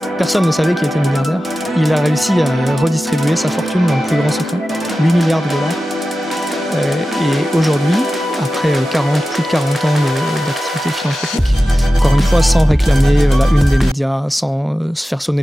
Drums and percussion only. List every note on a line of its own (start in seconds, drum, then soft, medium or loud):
0.03 closed hi-hat medium
0.23 closed hi-hat medium
0.34 closed hi-hat medium
0.44 closed hi-hat medium
0.64 closed hi-hat medium
0.84 closed hi-hat medium
1.04 closed hi-hat medium
1.15 closed hi-hat medium
1.25 closed hi-hat medium
1.45 closed hi-hat soft
1.50 closed hi-hat medium
1.56 closed hi-hat medium
1.61 closed hi-hat medium
1.65 closed hi-hat medium
1.85 closed hi-hat medium
1.96 closed hi-hat medium
2.06 closed hi-hat medium
2.26 closed hi-hat medium
2.46 closed hi-hat medium
2.67 closed hi-hat medium
2.78 closed hi-hat medium
2.87 closed hi-hat medium
3.07 closed hi-hat soft
3.13 closed hi-hat medium
3.18 closed hi-hat soft
3.23 closed hi-hat medium
3.27 closed hi-hat medium
3.48 closed hi-hat medium
3.59 closed hi-hat medium
3.68 closed hi-hat medium
3.88 closed hi-hat medium
4.08 closed hi-hat medium
4.29 closed hi-hat medium
4.40 closed hi-hat medium
4.49 closed hi-hat medium
4.69 closed hi-hat soft
4.75 closed hi-hat medium
4.80 closed hi-hat soft
4.85 closed hi-hat medium
4.89 snare soft
4.89 closed hi-hat medium
5.10 closed hi-hat medium
5.21 snare soft
5.21 closed hi-hat medium
5.30 closed hi-hat medium
5.50 snare soft
5.50 closed hi-hat medium
5.71 snare medium
5.71 closed hi-hat medium
5.91 closed hi-hat medium
6.02 closed hi-hat medium
6.11 closed hi-hat medium
6.31 snare medium
6.31 closed hi-hat soft
6.37 closed hi-hat medium
6.42 closed hi-hat soft
6.47 closed hi-hat medium
6.52 snare medium
6.52 closed hi-hat medium
6.72 closed hi-hat medium
6.83 closed hi-hat medium
6.92 closed hi-hat medium
7.12 snare medium
7.12 closed hi-hat medium
7.33 snare medium
7.33 closed hi-hat medium
7.53 closed hi-hat medium
7.64 snare medium
7.64 closed hi-hat medium
7.73 closed hi-hat medium
7.94 snare medium
7.94 closed hi-hat soft
7.99 closed hi-hat medium
8.05 closed hi-hat soft
8.09 closed hi-hat medium
8.14 snare medium
8.14 closed hi-hat medium
8.34 snare medium
8.34 closed hi-hat medium
8.45 closed hi-hat medium
8.54 snare medium
8.54 closed hi-hat medium
8.75 snare medium
8.75 closed hi-hat medium
8.95 snare medium
8.95 closed hi-hat medium
9.15 snare medium
9.15 closed hi-hat medium
9.26 closed hi-hat medium
9.35 snare medium
9.35 closed hi-hat medium
9.56 snare medium
9.56 closed hi-hat medium
9.61 closed hi-hat medium
9.67 closed hi-hat medium
9.71 closed hi-hat medium
9.76 snare medium
9.76 closed hi-hat medium
9.87 snare medium
9.96 snare medium
9.96 closed hi-hat medium
10.07 snare medium
10.07 closed hi-hat medium
10.17 snare medium
10.17 closed hi-hat medium
10.28 snare medium
10.37 snare loud
10.37 closed hi-hat medium
10.48 snare medium
10.57 snare loud
10.57 closed hi-hat medium
10.68 snare medium
10.77 snare loud
10.77 closed hi-hat medium
10.88 snare medium
10.88 closed hi-hat medium
10.98 snare medium
11.11 snare medium
11.25 snare medium
11.38 kick loud
11.38 closed hi-hat medium
11.38 crash loud
11.58 closed hi-hat medium
11.70 closed hi-hat medium
11.79 closed hi-hat medium
11.99 closed hi-hat soft
12.05 closed hi-hat medium
12.19 snare loud
12.19 closed hi-hat medium
12.39 closed hi-hat medium
12.51 closed hi-hat medium
12.60 closed hi-hat medium
12.71 kick medium
12.80 closed hi-hat medium
12.86 closed hi-hat medium
12.91 closed hi-hat medium
12.96 closed hi-hat medium
13.00 closed hi-hat medium
13.21 closed hi-hat medium
13.32 closed hi-hat medium
13.41 closed hi-hat medium
13.61 kick medium
13.61 closed hi-hat soft
13.67 closed hi-hat medium
13.81 snare loud
13.81 closed hi-hat medium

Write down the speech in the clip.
Personne ne savait qu'il était milliardaire. Il a réussi à redistribuer sa fortune dans le plus grand secret. 8 milliards de dollars. Et aujourd'hui, après euh, 40, plus de 40 ans d'activité philanthropique, encore une fois sans réclamer euh, la une des médias, sans euh, se faire sonner